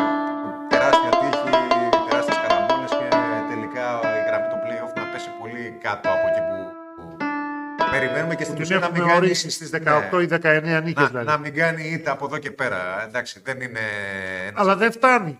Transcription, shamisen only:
0, 0, Header, 1, 2, 480
1, 0, Start_track
1, 0, Tempo, 752823
1, 212, Time_signature, 4, 2, 24, 8
1, 695, Tempo, 807537
1, 1655, Tempo, 862069
1, 2135, Tempo, 911854
1, 2615, Tempo, 993377
1, 3095, Tempo, 1113173
1, 3575, Tempo, 1207243
1, 4535, Tempo, 1153846
1, 5495, Tempo, 1178782
1, 6737, End_track
2, 0, Start_track
2, 0, Title_t, "Shamisen"
2, 0, Program_c, 0, 106
2, 0, Note_on_c, 0, 64, 60
2, 184, Note_off_c, 0, 64, 0
2, 466, Note_on_c, 0, 62, 67
2, 572, Note_off_c, 0, 62, 0
2, 592, Note_on_c, 0, 64, 71
2, 696, Note_off_c, 0, 64, 0
2, 716, Note_on_c, 0, 65, 78
2, 813, Note_off_c, 0, 65, 0
2, 838, Note_on_c, 0, 62, 66
2, 933, Note_off_c, 0, 62, 0
2, 957, Note_on_c, 0, 64, 67
2, 1053, Note_off_c, 0, 64, 0
2, 1064, Note_on_c, 0, 65, 62
2, 1166, Note_off_c, 0, 65, 0
2, 1194, Note_on_c, 0, 64, 76
2, 1293, Note_off_c, 0, 64, 0
2, 1304, Note_on_c, 0, 62, 62
2, 1409, Note_off_c, 0, 62, 0
2, 1424, Note_on_c, 0, 64, 62
2, 1531, Note_off_c, 0, 64, 0
2, 1534, Note_on_c, 0, 65, 62
2, 1646, Note_off_c, 0, 65, 0
2, 1649, Note_on_c, 0, 64, 55
2, 1761, Note_off_c, 0, 64, 0
2, 1774, Note_on_c, 0, 62, 51
2, 1883, Note_off_c, 0, 62, 0
2, 1885, Note_on_c, 0, 64, 59
2, 3555, Note_off_c, 0, 64, 0
2, 4060, Note_on_c, 0, 64, 39
2, 5973, Note_off_c, 0, 64, 0
2, 6737, End_track
0, 0, End_of_file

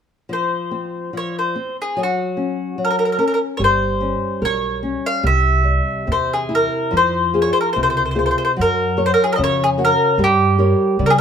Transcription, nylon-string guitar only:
0, 0, Header, 1, 2, 480
1, 0, Start_track
1, 0, Key_signature, -4, "minor"
1, 0, Tempo, 835655
1, 173, Time_signature, 2, 2, 24, 8
1, 1134, Tempo, 814111
1, 3054, Tempo, 846262
1, 4494, Tempo, 811908
1, 6524, End_track
2, 0, Start_track
2, 0, Title_t, "Nylon-string guitar"
2, 0, Program_c, 0, 24
2, 167, Note_on_c, 0, 53, 43
2, 409, Note_on_c, 0, 60, 34
2, 643, Note_off_c, 0, 53, 0
2, 646, Note_off_c, 0, 60, 0
2, 650, Note_on_c, 0, 53, 37
2, 887, Note_off_c, 0, 53, 0
2, 893, Note_on_c, 0, 60, 40
2, 1125, Note_off_c, 0, 60, 0
2, 1129, Note_on_c, 0, 54, 49
2, 1367, Note_on_c, 0, 61, 37
2, 1602, Note_off_c, 0, 54, 0
2, 1602, Note_off_c, 0, 61, 0
2, 1609, Note_on_c, 0, 54, 43
2, 1843, Note_off_c, 0, 54, 0
2, 1847, Note_on_c, 0, 61, 42
2, 2082, Note_off_c, 0, 61, 0
2, 2092, Note_on_c, 0, 55, 47
2, 2332, Note_on_c, 0, 61, 40
2, 2565, Note_off_c, 0, 61, 0
2, 2575, Note_on_c, 0, 70, 46
2, 2808, Note_off_c, 0, 70, 0
2, 2817, Note_on_c, 0, 61, 43
2, 3031, Note_off_c, 0, 55, 0
2, 3049, Note_off_c, 0, 61, 0
2, 3055, Note_on_c, 0, 48, 52
2, 3285, Note_on_c, 0, 55, 41
2, 3524, Note_off_c, 0, 55, 0
2, 3531, Note_on_c, 0, 60, 45
2, 3767, Note_on_c, 0, 64, 47
2, 3771, Note_off_c, 0, 60, 0
2, 3997, Note_off_c, 0, 48, 0
2, 4005, Note_on_c, 0, 53, 54
2, 4006, Note_off_c, 0, 64, 0
2, 4248, Note_on_c, 0, 65, 37
2, 4251, Note_on_c, 0, 68, 37
2, 4255, Note_on_c, 0, 72, 41
2, 4472, Note_off_c, 0, 53, 0
2, 4488, Note_on_c, 0, 48, 54
2, 4634, Note_off_c, 0, 65, 0
2, 4636, Note_off_c, 0, 68, 0
2, 4639, Note_off_c, 0, 72, 0
2, 4719, Note_on_c, 0, 65, 42
2, 4721, Note_on_c, 0, 68, 38
2, 4725, Note_on_c, 0, 72, 47
2, 4920, Note_off_c, 0, 65, 0
2, 4920, Note_off_c, 0, 68, 0
2, 4923, Note_off_c, 0, 72, 0
2, 4962, Note_off_c, 0, 48, 0
2, 4964, Note_on_c, 0, 54, 56
2, 5203, Note_on_c, 0, 66, 40
2, 5204, Note_on_c, 0, 70, 38
2, 5208, Note_on_c, 0, 73, 46
2, 5436, Note_off_c, 0, 54, 0
2, 5445, Note_on_c, 0, 49, 59
2, 5592, Note_off_c, 0, 66, 0
2, 5593, Note_off_c, 0, 70, 0
2, 5595, Note_off_c, 0, 73, 0
2, 5681, Note_on_c, 0, 70, 42
2, 5684, Note_on_c, 0, 66, 44
2, 5687, Note_on_c, 0, 73, 50
2, 5878, Note_off_c, 0, 70, 0
2, 5880, Note_off_c, 0, 66, 0
2, 5882, Note_off_c, 0, 73, 0
2, 5915, Note_off_c, 0, 49, 0
2, 5924, Note_on_c, 0, 55, 57
2, 6157, Note_on_c, 0, 67, 44
2, 6161, Note_on_c, 0, 70, 38
2, 6163, Note_on_c, 0, 73, 48
2, 6392, Note_off_c, 0, 55, 0
2, 6399, Note_on_c, 0, 55, 57
2, 6524, Note_off_c, 0, 55, 0
2, 6524, Note_off_c, 0, 67, 0
2, 6524, Note_off_c, 0, 70, 0
2, 6524, Note_off_c, 0, 73, 0
2, 6524, End_track
0, 0, End_of_file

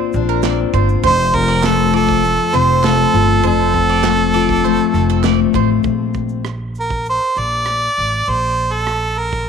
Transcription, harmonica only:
0, 0, Header, 1, 2, 480
1, 0, Start_track
1, 0, Key_signature, -2, "major"
1, 0, Tempo, 602410
1, 829, Time_signature, 4, 2, 24, 8
1, 7554, End_track
2, 0, Start_track
2, 0, Title_t, "Harmonica"
2, 0, Program_c, 0, 22
2, 847, Note_on_c, 0, 72, 119
2, 1080, Note_on_c, 0, 70, 102
2, 1092, Note_off_c, 0, 72, 0
2, 1315, Note_on_c, 0, 69, 98
2, 1327, Note_off_c, 0, 70, 0
2, 1550, Note_off_c, 0, 69, 0
2, 1558, Note_on_c, 0, 69, 100
2, 2034, Note_on_c, 0, 72, 101
2, 2046, Note_off_c, 0, 69, 0
2, 2275, Note_on_c, 0, 69, 99
2, 2287, Note_off_c, 0, 72, 0
2, 2748, Note_off_c, 0, 69, 0
2, 2760, Note_on_c, 0, 69, 90
2, 4158, Note_off_c, 0, 69, 0
2, 5418, Note_on_c, 0, 70, 75
2, 5626, Note_off_c, 0, 70, 0
2, 5651, Note_on_c, 0, 72, 90
2, 5888, Note_on_c, 0, 74, 99
2, 5900, Note_off_c, 0, 72, 0
2, 6606, Note_on_c, 0, 72, 91
2, 6618, Note_off_c, 0, 74, 0
2, 6953, Note_on_c, 0, 69, 81
2, 6965, Note_off_c, 0, 72, 0
2, 7315, Note_on_c, 0, 70, 81
2, 7327, Note_off_c, 0, 69, 0
2, 7554, Note_off_c, 0, 70, 0
2, 7554, End_track
0, 0, End_of_file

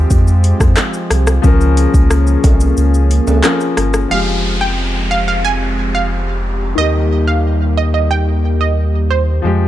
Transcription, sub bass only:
0, 0, Header, 1, 2, 480
1, 0, Start_track
1, 0, Key_signature, -4, "minor"
1, 0, Tempo, 666667
1, 1038, Time_signature, 4, 2, 24, 8
1, 6969, End_track
2, 0, Start_track
2, 0, Title_t, "Sub bass"
2, 0, Program_c, 0, 38
2, 76, Note_on_c, 0, 41, 110
2, 385, Note_off_c, 0, 41, 0
2, 434, Note_on_c, 0, 41, 84
2, 538, Note_off_c, 0, 41, 0
2, 797, Note_on_c, 0, 36, 93
2, 1003, Note_off_c, 0, 36, 0
2, 1037, Note_on_c, 0, 37, 119
2, 1346, Note_off_c, 0, 37, 0
2, 1397, Note_on_c, 0, 37, 101
2, 1706, Note_off_c, 0, 37, 0
2, 1757, Note_on_c, 0, 36, 92
2, 1963, Note_off_c, 0, 36, 0
2, 1998, Note_on_c, 0, 37, 109
2, 2306, Note_off_c, 0, 37, 0
2, 2356, Note_on_c, 0, 37, 91
2, 2460, Note_off_c, 0, 37, 0
2, 2718, Note_on_c, 0, 31, 83
2, 2923, Note_off_c, 0, 31, 0
2, 2958, Note_on_c, 0, 29, 88
2, 4849, Note_off_c, 0, 29, 0
2, 4877, Note_on_c, 0, 39, 84
2, 6769, Note_off_c, 0, 39, 0
2, 6799, Note_on_c, 0, 41, 85
2, 6969, Note_off_c, 0, 41, 0
2, 6969, End_track
0, 0, End_of_file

